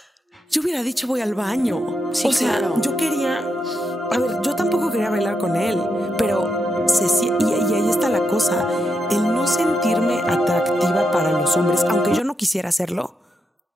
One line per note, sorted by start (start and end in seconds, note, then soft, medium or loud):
0.11 12.19 F4 medium
0.11 12.19 C5 medium
0.11 12.19 C6 medium
0.33 12.19 D#5 medium
0.52 12.19 C5 medium
0.72 12.19 F5 medium
1.68 2.67 D#4 medium
2.50 4.33 G4 medium
4.17 6.41 F4 medium
4.59 6.00 G#3 soft
5.65 6.45 A#4 medium
5.84 8.07 G3 soft
6.28 8.52 C5 medium
6.77 7.56 F4 medium
7.39 9.63 D#4 medium
8.61 10.43 G#5 medium
10.27 12.19 G5 medium
12.11 12.19 D#4 medium